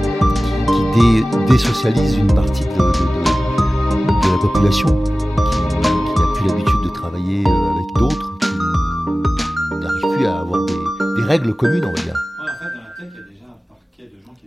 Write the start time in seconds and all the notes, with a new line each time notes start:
Already playing: D3 A#3 G4
0.03 closed hi-hat
0.21 A#1 G3 D4 A#4 D6, kick
0.36 snare, closed hi-hat
0.68 F1 G3 D4 A#4 C6, closed hi-hat
1.00 D6, kick, closed hi-hat
1.32 G3 D4 A#4, closed hi-hat
1.50 D6, kick, cross-stick
1.65 snare, clap, closed hi-hat
1.83 closed hi-hat
1.97 G1 G3 D4 A#4, closed hi-hat
2.29 C2 C3 G3 D#4 C5, kick, closed hi-hat
2.47 closed hi-hat
2.61 closed hi-hat
2.79 C2 G3 D#4 C5 D6, kick
2.94 snare, closed hi-hat
3.26 A#1 G3 D#4 C5 C6, snare, clap, closed hi-hat
3.58 C2 D#6, kick, closed hi-hat
3.90 G3 D#4 C5, closed hi-hat
4.09 C2 A#5, kick, cross-stick
4.22 C6, snare, clap, closed hi-hat
4.41 closed hi-hat
4.55 G1 G3 D#4 C5 D6, closed hi-hat
4.87 G#1 C3 G#3 D#4 C5, kick, closed hi-hat
5.06 closed hi-hat
5.20 closed hi-hat
5.37 C2 G#3 D#4 C5 D6, kick
5.52 snare, closed hi-hat
5.70 closed hi-hat
5.84 G1 G#3 D#4 C5 C6, snare, clap, closed hi-hat
6.16 D6, kick, closed hi-hat
6.35 closed hi-hat
6.49 G#3 D#4 C5, closed hi-hat
6.67 D6, kick, cross-stick
7.45 G3 D4 A#4 A#5, kick
7.95 G3 D4 A#4 D6, kick
8.10 snare
8.42 G3 D4 A#4 F6, snare, clap
8.60 D#6
8.74 D6, kick
9.07 G3 D4 A#4
9.25 D#6, kick, cross-stick
9.39 snare, clap
9.56 F6
9.71 G3 D4 A#4
9.89 F6
10.03 G3 D4 A#4 A#5
10.53 G3 D4 A#4 D6
10.68 snare
10.86 D6
11.00 G3 D4 A#4 F6
11.64 G3 D4 A#4 G6
11.83 cross-stick
11.97 snare, clap
12.15 F6
12.47 G6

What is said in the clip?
qui, qui désocialise une partie de, de, de la population qui, n'a plus l'habitude de travailler euh, avec d'autres, qui n'arrive plus à avoir des, des, règles communes, on va dire. Ouais, en fait, dans la tech, il y a déjà un parquet de gens qui